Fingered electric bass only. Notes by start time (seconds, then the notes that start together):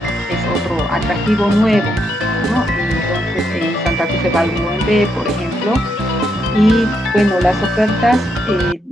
Already playing: A#1
0.32 A#1
0.55 F2
0.67 A#1
0.91 D2
1.14 A#1
1.49 A#1
1.97 A1
2.21 A1
2.46 E2
2.56 A1
2.80 C2
3.03 A1
3.38 F#2
3.86 B1
4.10 B1
4.34 F#2
4.45 B1
4.69 D2
4.93 B1
5.29 B1
5.75 C2
5.99 C2
6.22 G2
6.34 C2
6.58 E2
6.81 C2
7.17 C2
7.41 A#1
7.88 A#1
8.12 F2
8.24 A#1
8.48 D2
8.60 G1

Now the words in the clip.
es otro atractivo nuevo, ¿no? Entonces, en Santa Cruz de Valmuembe, por ejemplo, y bueno, las ofertas eh,